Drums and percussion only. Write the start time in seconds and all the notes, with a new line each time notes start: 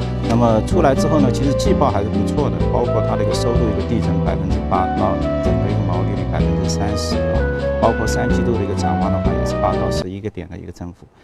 0.00 snare
0.23 cross-stick, snare
0.47 kick, snare
0.71 kick, snare
0.95 snare
1.18 cross-stick, snare
1.42 kick, snare
1.65 kick, cross-stick, snare
1.88 snare
2.13 snare
2.37 kick, snare
2.60 kick, cross-stick, snare
2.84 snare
3.07 snare
3.31 kick, cross-stick, snare
3.55 kick, snare
3.79 snare
4.02 cross-stick, snare
4.26 kick, snare
4.50 kick, snare
4.74 snare
4.97 cross-stick, snare
5.21 kick, snare
5.45 kick, cross-stick, snare
5.69 snare
5.92 snare
6.16 kick, snare
6.39 kick, cross-stick, snare
6.63 snare
6.87 snare
7.11 kick, cross-stick, snare
7.34 kick, snare
7.58 snare
7.82 cross-stick, snare
8.06 kick, snare
8.29 kick, snare
8.53 snare
8.77 cross-stick, snare
9.01 kick, snare
9.25 kick, cross-stick, snare
9.49 snare
9.72 snare
9.96 kick, snare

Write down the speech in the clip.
那么出来之后呢，其实季报还是不错的，包括它的一个收入一个递增百分之八到整个一个毛利率百分之三十啊，包括三季度的一个展望的话也是八到十一个点的一个增幅，